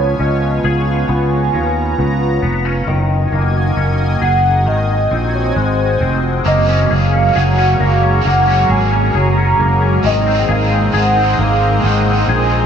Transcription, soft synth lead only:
0.00 0.21 C#5 medium
0.20 0.66 D#5 medium
0.65 1.11 F5 medium
1.09 2.43 G#5 loud
4.23 4.69 F#5 medium
4.68 5.36 D#5 loud
5.35 5.58 C#5 medium
5.57 6.24 C5 medium
6.47 6.94 D#5 loud
6.92 7.38 F5 loud
7.37 7.83 F#5 loud
7.82 8.28 F5 loud
8.27 8.73 F#5 loud
8.71 9.18 G#5 loud
9.16 9.83 A#5 loud
10.06 10.52 D#5 loud
10.50 10.97 F5 loud
10.95 11.41 F#5 loud
11.39 11.83 F5 loud
11.85 12.30 F#5 loud
12.29 12.66 G#5 loud

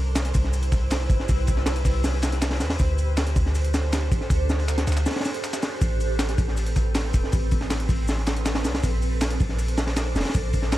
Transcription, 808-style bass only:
0.00 0.33 C2 loud
0.35 1.09 C2 loud
1.10 1.18 G1 medium
1.29 1.84 C2 loud
1.85 2.62 C2 loud
2.61 2.78 E2 medium
2.80 3.35 D2 loud
3.36 4.10 D2 loud
4.12 4.20 A1 medium
4.30 4.86 D2 loud
4.87 5.06 D2 loud
5.81 6.37 A1 loud
6.38 7.12 A1 loud
7.14 7.22 E1 medium
7.33 7.88 A1 loud
7.89 8.66 A1 loud
8.65 8.82 C2 medium
8.83 9.39 A#1 loud
9.41 10.14 A#1 loud
10.15 10.24 F1 loud
10.35 10.78 A#1 loud

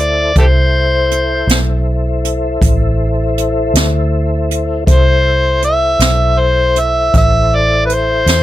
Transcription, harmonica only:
0.00 0.36 D5 medium
0.38 0.46 G4 medium
0.38 0.45 A4 medium
0.38 1.83 C5 medium
4.91 5.60 C5 medium
5.65 6.41 E5 medium
6.40 6.81 C5 medium
6.79 7.15 E5 medium
7.17 7.57 E5 loud
7.55 7.84 D5 medium
7.86 7.96 B4 medium
7.94 8.43 C5 medium

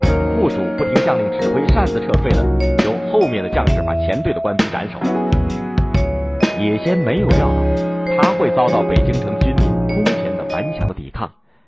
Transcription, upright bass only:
0.04 0.43 D#2 loud
1.70 1.83 C#2 medium
2.31 2.70 C2 medium
3.52 3.65 C#2 medium
3.68 4.06 E2 loud
5.33 5.47 D#2 medium
5.79 muted upright bass stroke soft
5.95 6.34 C#2 medium
7.17 7.29 B1 medium
7.32 7.70 C#2 loud
8.97 9.10 C2 medium
9.42 muted upright bass stroke soft
9.59 9.97 A#1 medium
10.80 10.89 G#1 loud

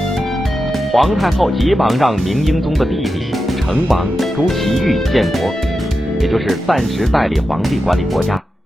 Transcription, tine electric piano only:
0.00 0.76 G3 loud
0.00 0.76 A#3 medium
0.00 0.76 B3 medium
0.00 0.76 D4 medium
0.00 0.76 F4 medium
0.00 0.76 A4 loud
1.03 1.32 G#3 medium
1.03 1.32 C#4 medium
1.03 1.32 D#4 medium
1.03 1.32 F4 medium
1.03 1.32 C5 medium
1.47 2.27 G3 medium
1.47 2.27 C4 medium
1.47 2.28 D4 medium
1.47 2.28 E4 medium
1.47 2.28 B4 medium
2.47 2.62 B4 soft
2.47 2.62 E5 medium
2.63 2.75 A4 medium
2.63 2.75 D5 medium
2.76 2.91 E4 medium
2.76 2.90 B4 medium
2.91 3.19 D4 medium
2.91 3.18 G4 medium
3.04 3.31 C#6 medium
3.32 3.61 G#3 medium
3.32 3.61 C#4 medium
3.32 3.62 F4 medium
3.32 3.62 F#4 medium
3.32 3.62 A#4 medium
3.32 3.59 F#5 medium
3.91 4.11 G3 medium
3.91 4.11 C4 medium
3.91 4.12 E4 medium
3.91 4.12 F4 medium
3.91 4.12 A4 loud
4.19 4.40 G3 medium
4.19 4.40 C4 medium
4.19 4.40 E4 medium
4.19 4.40 F4 medium
4.19 4.40 A4 medium
4.47 5.29 G3 medium
4.47 5.29 C4 medium
4.47 5.29 E4 medium
4.47 5.29 F4 medium
4.47 4.55 G#4 medium
4.55 5.32 A4 medium
5.62 5.91 G3 medium
5.62 5.92 C4 medium
5.62 5.92 E4 medium
5.62 5.92 F4 medium
5.62 5.92 A4 medium
6.06 6.87 F3 medium
6.06 6.87 C4 medium
6.06 6.87 D4 medium
6.06 6.87 E4 medium
6.06 6.87 A4 medium
7.92 8.37 G3 loud
7.92 8.37 B3 medium
7.92 8.37 D4 medium
7.92 8.37 F4 medium
7.92 8.37 A4 loud

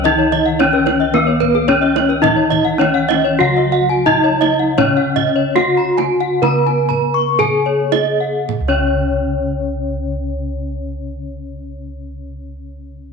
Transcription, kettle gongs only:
0.00 1.13 C#2 loud
0.05 0.58 D#4 medium
0.59 0.67 D#4 soft
1.14 2.76 D#3 medium
2.24 2.78 D#4 medium
3.41 5.52 C#3 medium
4.06 4.14 D#4 soft
4.78 7.35 C#4 medium
5.56 5.64 D#4 soft
6.42 9.62 C#3 medium
7.39 7.47 D#4 soft
8.61 13.12 C#2 medium

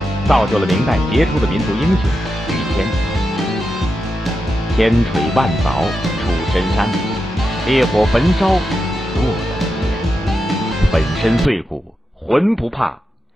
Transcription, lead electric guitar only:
2.26 2.48 D5 medium
2.50 3.14 C5 loud
3.16 3.37 A4 medium
3.37 3.59 G4 medium
3.61 3.82 C5 medium
5.16 5.26 G5 medium
5.26 5.37 E5 medium
5.37 5.48 G5 medium
5.48 5.59 E5 medium
5.61 5.71 D5 medium
5.71 5.82 E5 medium
5.82 5.94 D#5 medium
5.94 6.06 D5 medium
6.06 6.18 C5 medium
6.18 6.27 D5 medium
6.29 6.39 C5 medium
6.40 6.51 A4 medium
6.51 6.61 C5 medium
6.62 6.72 A4 medium
6.73 7.15 A4 loud
7.39 7.60 A4 medium
7.39 7.60 D5 medium
7.61 7.81 A4 medium
7.61 7.83 D5 medium
7.83 8.03 A4 medium
7.83 8.05 D5 medium
8.06 8.26 E4 medium
8.06 8.27 C5 medium
8.29 8.49 E4 medium
8.29 8.50 C5 medium
8.51 8.71 E4 medium
8.51 8.72 C5 medium
8.73 10.02 A4 loud
10.28 10.71 A4 medium
10.72 10.93 C5 medium
10.94 11.15 D5 medium
11.16 11.38 E5 medium
11.39 11.45 E5 loud

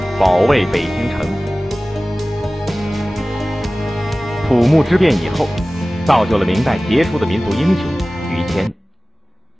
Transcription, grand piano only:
0.00 0.25 G3 medium
0.00 1.67 D#4 medium
0.25 0.48 G3 medium
0.50 0.73 G3 medium
0.74 0.97 G3 medium
0.98 1.21 G3 medium
1.22 1.45 G3 medium
1.46 1.70 G3 medium
1.70 2.17 G#3 medium
1.95 2.41 D#4 medium
2.19 2.65 G#3 medium
2.43 2.89 D#4 soft
2.67 3.13 G#3 medium
2.91 3.38 D#4 soft
3.14 3.61 G#3 medium
3.39 3.86 D#4 medium
3.63 4.10 G#3 medium
3.87 4.35 D#4 soft
4.12 4.59 G#3 medium
4.36 4.83 D#4 medium
4.60 5.07 G#3 medium
4.84 5.31 D#4 medium
5.08 5.56 G#3 medium
5.32 5.56 D#4 soft
5.57 5.79 F3 medium
5.81 6.03 F3 medium
6.05 6.28 F3 soft
6.29 6.52 F3 soft
6.54 6.76 F3 medium
6.78 7.01 F3 soft
7.02 7.25 F3 medium
7.26 7.73 F3 medium
7.50 8.67 C4 medium
7.74 7.97 F3 soft
7.99 8.21 F3 medium
8.22 8.45 F3 medium
8.47 8.67 F3 medium

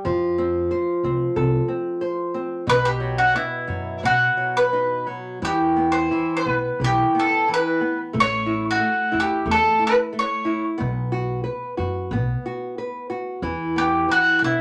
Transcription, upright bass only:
0.05 0.69 F2 medium
1.03 1.25 C2 medium
1.36 1.58 C2 medium
2.67 3.33 B1 medium
3.68 4.05 F#2 medium
4.03 4.26 B1 medium
5.42 6.09 E2 medium
6.46 6.68 B1 medium
6.80 7.02 B1 medium
8.14 8.79 A1 medium
9.13 9.35 E2 medium
9.46 9.68 E2 medium
10.80 11.44 B1 loud
11.79 12.12 F#2 medium
12.11 12.33 B1 medium
13.42 14.08 E2 medium
14.42 14.60 B1 medium

